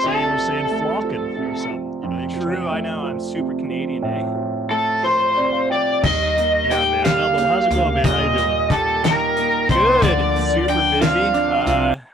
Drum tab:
CC |------|------|------|x-----|
HH |------|------|------|-xxxxx|
SD |------|------|------|---o--|
BD |------|------|------|o-----|

CC |------|------|
HH |xxxxxx|xxxxxx|
SD |---o--|---o--|
BD |o-o--o|o-----|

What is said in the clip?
say you were saying flocking or something. You know, you could True, to- I know. I'm super Canadian, eh? But yeah. Yeah, man. No, but how's it going, man? How you doing? Good. Super busy. Uh